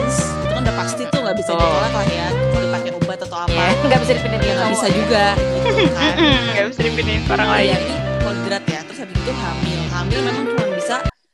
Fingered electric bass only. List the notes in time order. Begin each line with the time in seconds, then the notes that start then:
Already playing: C2
0.18 D#2
0.42 C2
0.66 A#2
1.60 C2
2.06 D#2
2.30 C2
2.54 A#2
3.48 C2
3.94 D#2
4.18 C2
4.42 A#2
4.90 D#2
5.38 C2
5.84 D#2
6.08 C2
6.32 A#2
6.78 D#2
7.27 C2
7.73 D#2
7.96 C2
8.21 A#2
9.15 C2
9.62 D#2
9.87 C2
10.10 A#2
11.05 C2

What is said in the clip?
mens itu kan udah pasti tuh Mm-mm, nggak bisa tuh. ditolak lah ya kecuali pakai obat atau Ya, apa nggak bisa dipindahin ya nggak bisa ya. juga gitu kan nggak bisa dipindahin ke orang lain Iya, ini kodrat ya. Terus habis itu hamil. Hamil memang cuma bisa